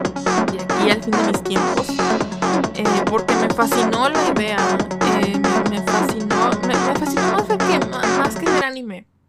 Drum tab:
CC |----------------|x---------------|----------------|----------------|
HH |xooxxxoxxxoxxxoo|xxoxxxoxxxoxxxox|xooxxxoxxxoxxxox|xxoxxxoxxxoxxxox|
T2 |---o---o------o-|-------o------o-|-------o------o-|-------o------o-|
BD |o---o-o-o---o---|o---o---o-o-o---|o---o---o---o---|o---o---o-o-o---|

CC |----------------|
HH |xooxxxoxxxoxxxox|
T2 |-------o------o-|
BD |o---o---o---o---|